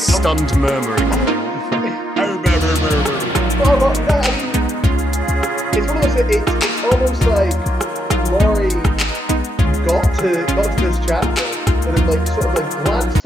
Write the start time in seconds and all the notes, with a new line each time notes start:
Already playing: riser
0.08 C#2 C#3 G#3 C#4 F4 G#4, kick, shaker
0.23 shaker
0.38 closed hi-hat, shaker
0.53 C#2, kick, shaker
0.68 cross-stick, shaker
0.83 shaker
0.97 G#1 G#3 C#4 F4, cross-stick, closed hi-hat, shaker
1.13 shaker
1.27 A#3 D#4 F4
1.72 A#3 D#4 F4
2.16 A#3 D#4 F4
2.46 D#2 D#3 F#3 A#3 D#4 F4, kick, downlifter, shaker
2.61 shaker
2.76 closed hi-hat, shaker
2.91 B1, shaker
3.05 cross-stick, shaker
3.20 shaker
3.35 A#1 F#3 D#4 F4, cross-stick, closed hi-hat, shaker
3.50 shaker
3.65 G#1 G#3 B3 D#4, kick, shaker
3.80 shaker
3.95 closed hi-hat, shaker
4.09 G#1 G#3 B3 D#4, kick, cross-stick, shaker
4.24 clap, shaker
4.39 shaker
4.54 B1 G#3 B3 D#4, closed hi-hat, shaker
4.69 shaker
4.84 C#2 C#3 G#3 C#4 F4 G#4, kick, shaker
4.98 shaker
5.13 closed hi-hat, shaker
5.28 C#2, shaker
5.43 cross-stick, shaker
5.58 shaker
5.73 G#1 G#3 C#4 F4, closed hi-hat, shaker
5.88 shaker
6.02 A#1 A#3 D#4 F4, kick, shaker
6.18 shaker
6.33 closed hi-hat, shaker
6.47 A#1 A#3 D#4 F4, cross-stick, shaker
6.62 cross-stick, clap, shaker
6.77 shaker
6.91 C#2 A#3 D#4 F4, kick, cross-stick, closed hi-hat, shaker
7.07 shaker
7.21 D#2 D#3 F#3 D#4 F4, kick, shaker
7.36 shaker
7.51 closed hi-hat, shaker
7.66 B1, shaker
7.81 cross-stick, shaker
7.96 shaker
8.10 A#1 F#3 D#4 F4, cross-stick, closed hi-hat, shaker
8.25 shaker
8.40 G#1 G#3 B3 D#4, kick, shaker
8.55 shaker
8.70 closed hi-hat, shaker
8.84 G#1 G#3 B3 D#4, kick, cross-stick, shaker
9.00 clap, shaker
9.15 shaker
9.29 B1 G#3 B3 D#4, closed hi-hat, shaker
9.44 shaker
9.59 C#2 C#3 G#3 C#4 F4 G#4, kick, shaker
9.74 shaker
9.89 closed hi-hat, shaker
10.04 C#2, kick, shaker
10.19 cross-stick, shaker
10.33 shaker
10.48 G#1 G#3 C#4 F4, closed hi-hat, shaker
10.63 shaker
10.78 A#1 A#3 D#4 F4, kick, shaker
10.93 shaker
11.08 closed hi-hat, shaker
11.22 A#1 A#3 D#4 F4, kick, cross-stick, shaker
11.37 cross-stick, clap, shaker
11.52 shaker
11.67 C#2 A#3 D#4 F4, kick, cross-stick, closed hi-hat, shaker
11.82 shaker
11.96 D#2 D#3 F#3 D#4 F4, kick, shaker
12.11 shaker
12.26 closed hi-hat, shaker
12.41 B1, shaker
12.56 cross-stick, shaker
12.71 shaker
12.86 A#1 F#3 D#4 F4, cross-stick, closed hi-hat, shaker
13.01 shaker
13.15 G#1 G#3 B3 D#4, kick, shaker